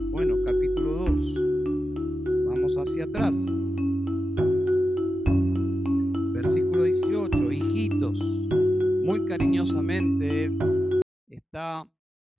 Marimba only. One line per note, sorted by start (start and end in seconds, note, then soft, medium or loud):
0.18 0.38 F#4 medium
0.48 0.68 F#4 medium
0.77 0.98 E4 medium
1.07 1.27 D4 medium
1.36 1.57 F#4 medium
1.66 1.87 D4 medium
1.96 2.17 E4 medium
2.26 2.47 F#4 medium
2.56 2.77 F#4 medium
2.87 3.08 E4 medium
3.17 3.38 C#4 medium
3.48 3.68 E4 medium
3.78 3.98 C#4 medium
4.07 4.28 E4 medium
4.37 4.58 F#4 medium
4.67 4.88 F#4 medium
4.97 5.17 E4 medium
5.26 5.46 C#4 medium
5.56 5.76 E4 medium
5.86 6.06 C#4 medium
6.15 6.35 E4 medium
6.43 6.64 F#4 medium
6.74 6.94 F#4 medium
7.03 7.23 E4 medium
7.33 7.53 D4 medium
7.61 7.82 E4 medium
7.91 8.12 D4 medium
8.21 8.41 E4 medium
8.51 8.71 F#4 medium
8.80 9.01 F#4 medium
9.10 9.31 E4 medium
9.40 9.61 C#4 medium
9.70 9.90 E4 medium
10.00 10.21 C#4 medium
10.30 10.51 E4 medium
10.61 10.82 F#4 medium
10.91 11.02 F#4 medium